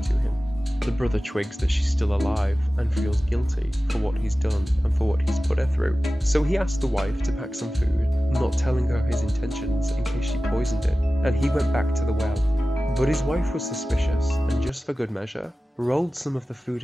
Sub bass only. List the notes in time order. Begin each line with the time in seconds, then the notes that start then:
0.05 G#1
1.04 G#1
1.59 C#2
2.36 C#2
3.51 G#1
3.73 G#1
4.28 C#2
4.67 C#2
5.44 C#2
6.21 G#1
7.20 G#1
7.75 C#2
8.51 C#2
9.67 G#1
10.44 G#1
10.82 C#2
11.59 C#2
12.36 G#1
13.35 G#1
13.90 C#2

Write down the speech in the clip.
to him. The brother twigs that she's still alive and feels guilty for what he's done and for what he's put her through. So he asked the wife to pack some food, not telling her his intentions in case she poisoned it, and he went back to the well. But his wife was suspicious and, just for good measure, rolled some of the food